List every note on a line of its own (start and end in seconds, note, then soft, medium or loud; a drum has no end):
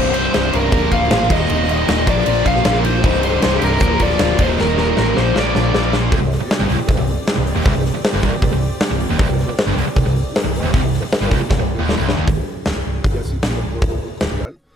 0.00 0.29 C1 medium
0.00 0.12 C2 loud
0.00 0.13 G2 loud
0.00 0.13 C3 loud
0.00 0.72 G3 loud
0.00 0.72 C4 medium
0.00 0.72 D#4 loud
0.00 0.72 G4 medium
0.00 0.13 C5 medium
0.00 0.72 D5 medium
0.13 0.31 C2 medium
0.13 0.32 G2 medium
0.13 0.32 C3 loud
0.13 0.32 C5 medium
0.13 ride medium
0.33 0.51 C1 medium
0.33 0.51 C2 medium
0.33 0.51 G2 medium
0.33 0.52 C3 loud
0.33 0.52 C5 medium
0.33 snare loud
0.33 ride loud
0.52 0.71 C1 medium
0.52 0.71 C2 medium
0.52 0.71 G2 medium
0.52 0.71 C3 medium
0.52 0.90 A#4 loud
0.52 ride medium
0.72 0.89 D1 medium
0.72 0.90 A#2 medium
0.72 0.91 F3 loud
0.72 0.91 A#3 loud
0.72 3.02 A#3 medium
0.72 1.30 D4 medium
0.72 1.30 F4 medium
0.72 1.30 F4 loud
0.72 1.30 A#4 loud
0.72 1.30 C5 medium
0.72 kick loud
0.72 ride loud
0.91 1.09 D1 medium
0.91 1.08 A#2 medium
0.91 1.09 F3 medium
0.91 1.09 A#3 loud
0.91 1.32 F5 loud
0.91 kick medium
0.91 ride medium
1.09 1.28 A1 medium
1.09 1.28 A#2 medium
1.09 1.29 F3 loud
1.09 1.29 A#3 loud
1.09 snare loud
1.09 ride loud
1.29 1.47 D#1 medium
1.29 1.48 D#2 medium
1.29 1.48 A#2 medium
1.29 1.49 D#3 loud
1.29 2.07 G3 loud
1.29 2.07 A#3 medium
1.29 2.07 D#4 medium
1.29 2.07 G4 medium
1.29 1.70 D#5 loud
1.29 kick loud
1.29 ride medium
1.49 1.84 D#1 loud
1.49 1.66 D#2 medium
1.49 1.67 A#2 loud
1.49 1.67 D#3 loud
1.49 ride loud
1.67 1.86 D#2 medium
1.67 1.87 A#2 medium
1.67 1.87 D#3 medium
1.67 1.89 D#5 medium
1.67 ride medium
1.87 2.05 D#1 medium
1.87 2.06 D#2 medium
1.87 2.05 A#2 loud
1.87 2.06 D#3 loud
1.87 2.09 D#5 loud
1.87 snare loud
1.87 ride loud
2.06 2.24 A#1 medium
2.06 2.25 A#2 medium
2.06 2.25 F3 loud
2.06 2.26 A#3 loud
2.06 3.03 D4 medium
2.06 3.03 F4 medium
2.06 3.03 F4 loud
2.06 3.03 A#4 loud
2.06 3.03 C5 medium
2.06 2.47 D5 medium
2.06 kick loud
2.06 ride medium
2.26 2.44 A#1 medium
2.26 2.44 A#2 loud
2.26 2.45 F3 loud
2.26 2.45 A#3 medium
2.26 ride loud
2.45 2.63 A#1 medium
2.45 2.63 A#2 loud
2.45 2.63 F3 loud
2.45 2.64 A#3 loud
2.45 2.79 F5 loud
2.45 kick medium
2.45 ride medium
2.56 snare soft
2.64 2.99 A#1 medium
2.64 2.83 A#2 loud
2.64 2.83 F3 loud
2.64 2.84 A#3 loud
2.64 snare loud
2.64 ride loud
2.78 2.85 A#4 medium
2.84 3.02 A#2 medium
2.84 3.03 F3 medium
2.84 3.03 A#3 medium
2.84 3.23 C5 loud
2.84 ride medium
3.02 3.38 C1 loud
3.02 3.21 C2 loud
3.02 3.21 G2 loud
3.02 3.22 C3 loud
3.02 3.80 G3 loud
3.02 3.80 C4 medium
3.02 3.81 D#4 loud
3.02 3.80 G4 medium
3.02 3.80 D5 medium
3.02 kick loud
3.02 ride medium
3.22 3.41 C2 medium
3.22 3.41 G2 medium
3.22 3.42 C3 loud
3.22 3.44 C5 medium
3.22 ride medium
3.42 3.60 C1 loud
3.42 3.60 C2 loud
3.42 3.61 G2 medium
3.42 3.61 C3 loud
3.42 3.56 C5 medium
3.42 snare loud
3.42 ride loud
3.56 3.63 G4 medium
3.61 3.79 C1 medium
3.61 3.80 C2 medium
3.61 3.80 G2 medium
3.61 3.80 C3 loud
3.61 4.02 A#4 medium
3.61 ride medium
3.80 3.98 D1 loud
3.80 3.99 A#2 medium
3.80 3.99 F3 loud
3.80 6.09 A#3 medium
3.80 4.00 A#3 loud
3.80 4.38 D4 loud
3.80 4.38 F4 medium
3.80 4.39 F4 loud
3.80 4.39 A#4 loud
3.80 4.38 C5 medium
3.80 kick loud
3.80 ride loud
3.99 4.17 D1 medium
3.99 4.18 A#2 loud
3.99 4.18 F3 loud
3.99 4.19 A#3 loud
3.99 4.41 D5 medium
3.99 kick medium
3.99 ride medium
4.10 snare soft
4.19 4.37 D1 loud
4.19 4.37 A#2 medium
4.19 4.37 F3 medium
4.19 4.38 A#3 loud
4.19 snare loud
4.19 ride loud
4.39 4.56 D#1 medium
4.39 4.56 D#2 medium
4.39 4.57 A#2 loud
4.39 4.57 D#3 medium
4.39 5.15 G3 loud
4.39 5.15 A#3 loud
4.39 5.16 D#4 medium
4.39 5.16 D#4 loud
4.39 5.16 G4 medium
4.39 4.47 C5 medium
4.39 kick loud
4.39 ride medium
4.57 4.93 D#1 medium
4.57 4.76 D#2 medium
4.57 4.76 A#2 loud
4.57 4.77 D#3 loud
4.57 4.79 A#4 medium
4.57 snare medium
4.77 4.96 D#2 medium
4.77 4.96 A#2 medium
4.77 4.96 D#3 loud
4.77 snare medium
4.81 5.18 A#4 medium
4.97 5.14 A1 loud
4.97 5.15 D#2 medium
4.97 5.14 A#2 medium
4.97 5.15 D#3 loud
4.97 snare medium
5.15 5.33 A#1 medium
5.15 5.33 A#2 medium
5.15 5.33 F3 loud
5.15 5.34 A#3 loud
5.15 6.11 D4 medium
5.15 6.11 F4 medium
5.15 6.11 F4 loud
5.15 6.11 A#4 loud
5.15 6.11 C5 medium
5.15 5.38 C5 medium
5.15 snare medium
5.34 5.52 A#1 medium
5.34 5.53 A#2 loud
5.34 5.53 F3 medium
5.34 5.54 A#3 loud
5.34 snare medium
5.38 5.94 D5 medium
5.54 5.72 A#1 medium
5.54 5.72 A#2 medium
5.54 5.73 F3 medium
5.54 5.73 A#3 loud
5.54 snare medium
5.74 6.08 A#1 medium
5.74 5.92 A#2 medium
5.74 5.93 F3 loud
5.74 5.94 A#3 medium
5.74 snare loud
5.93 6.11 A#2 medium
5.93 6.11 F3 medium
5.93 6.12 A#3 medium
5.93 snare medium
6.12 6.21 C1 medium
6.12 6.21 C2 loud
6.12 12.24 C4 medium
6.12 12.24 G4 medium
6.12 12.24 D5 medium
6.12 kick loud
6.12 open hi-hat medium
6.22 6.39 C1 medium
6.22 6.37 C2 medium
6.32 snare soft
6.32 open hi-hat medium
6.40 muted distorted electric guitar stroke medium
6.40 muted overdriven electric guitar stroke medium
6.51 snare loud
6.51 open hi-hat medium
6.60 6.69 G1 medium
6.60 6.68 G2 loud
6.69 6.79 C1 medium
6.69 6.78 C2 loud
6.69 open hi-hat medium
6.78 muted distorted electric guitar stroke medium
6.78 muted overdriven electric guitar stroke medium
6.88 6.97 C1 medium
6.88 6.97 C2 medium
6.88 kick loud
6.88 open hi-hat medium
6.98 7.17 C1 medium
6.98 7.14 C2 medium
7.07 open hi-hat medium
7.27 snare loud
7.27 open hi-hat medium
7.36 7.55 C1 medium
7.36 7.52 C2 medium
7.47 open hi-hat medium
7.56 7.65 D#1 medium
7.56 7.65 D#2 loud
7.65 7.74 C1 loud
7.65 7.74 C2 loud
7.65 kick loud
7.65 open hi-hat medium
7.75 7.93 C1 medium
7.75 7.90 C2 medium
7.86 snare soft
7.86 open hi-hat medium
7.94 muted distorted electric guitar stroke medium
7.94 muted overdriven electric guitar stroke medium
7.94 muted fingered electric bass stroke soft
8.04 snare loud
8.04 open hi-hat medium
8.14 8.23 G1 medium
8.14 8.23 G2 loud
8.23 8.32 C1 medium
8.23 8.32 C2 loud
8.23 kick medium
8.23 open hi-hat medium
8.33 muted distorted electric guitar stroke medium
8.33 muted fingered electric bass stroke soft
8.33 muted overdriven electric guitar stroke medium
8.42 8.51 C1 medium
8.42 8.52 C2 medium
8.42 kick loud
8.42 open hi-hat medium
8.52 8.70 C1 medium
8.52 8.68 C2 medium
8.61 open hi-hat medium
8.80 snare loud
8.80 open hi-hat medium
8.90 9.08 C1 medium
8.90 9.06 C2 medium
9.00 open hi-hat medium
9.10 9.18 D#1 medium
9.10 9.19 D#2 loud
9.19 9.28 C1 loud
9.19 9.28 C2 loud
9.19 kick loud
9.19 open hi-hat medium
9.28 9.46 C1 medium
9.28 9.44 C2 medium
9.39 snare soft
9.39 open hi-hat medium
9.48 muted fingered electric bass stroke soft
9.48 muted distorted electric guitar stroke medium
9.48 muted overdriven electric guitar stroke medium
9.58 snare loud
9.58 open hi-hat medium
9.66 9.76 G1 medium
9.66 9.77 G2 loud
9.77 9.86 C1 medium
9.77 9.86 C2 loud
9.77 open hi-hat medium
9.87 muted distorted electric guitar stroke medium
9.87 muted overdriven electric guitar stroke medium
9.96 10.05 C1 medium
9.96 10.04 C2 medium
9.96 kick loud
9.96 open hi-hat medium
10.05 10.23 C1 medium
10.05 10.21 C2 medium
10.16 open hi-hat medium
10.36 snare loud
10.36 open hi-hat medium
10.44 10.62 C1 medium
10.44 10.59 C2 medium
10.56 open hi-hat medium
10.63 10.72 D#1 medium
10.63 10.73 D#2 loud
10.73 10.82 C1 loud
10.73 10.82 C2 loud
10.73 kick loud
10.73 open hi-hat medium
10.83 11.01 C1 medium
10.83 10.99 C2 medium
10.93 snare soft
10.93 open hi-hat medium
11.02 muted overdriven electric guitar stroke medium
11.02 muted distorted electric guitar stroke medium
11.12 snare loud
11.12 open hi-hat medium
11.21 11.30 G1 medium
11.21 11.30 G2 loud
11.31 11.40 C1 medium
11.31 11.39 C2 medium
11.31 kick medium
11.31 open hi-hat medium
11.40 muted overdriven electric guitar stroke medium
11.40 muted distorted electric guitar stroke medium
11.50 11.60 C1 medium
11.50 11.58 C2 medium
11.50 kick loud
11.50 snare medium
11.59 11.78 C1 medium
11.59 11.75 C2 medium
11.79 11.97 D#1 medium
11.79 11.97 D#2 loud
11.89 snare medium
11.97 12.17 C1 medium
11.97 12.16 C2 medium
12.09 snare medium
12.16 12.27 D#1 medium
12.16 12.26 D#2 loud
12.27 12.36 C1 medium
12.27 kick loud
12.27 open hi-hat medium
12.37 12.46 C1 medium
12.65 12.75 D1 medium
12.65 snare loud
12.65 open hi-hat soft
12.76 12.85 C1 medium
12.87 13.04 C1 medium
13.04 13.23 G1 medium
13.04 kick medium
13.04 open hi-hat soft
13.25 13.43 C1 medium
13.43 13.62 A#1 medium
13.43 snare loud
13.43 open hi-hat medium
13.64 13.81 C1 medium
13.82 13.91 C1 medium
13.82 kick loud
13.82 open hi-hat medium
13.93 14.02 C1 medium
14.03 muted fingered electric bass stroke soft
14.21 14.30 D1 medium
14.21 snare loud
14.21 open hi-hat medium
14.31 14.40 C1 medium
14.41 14.45 C1 medium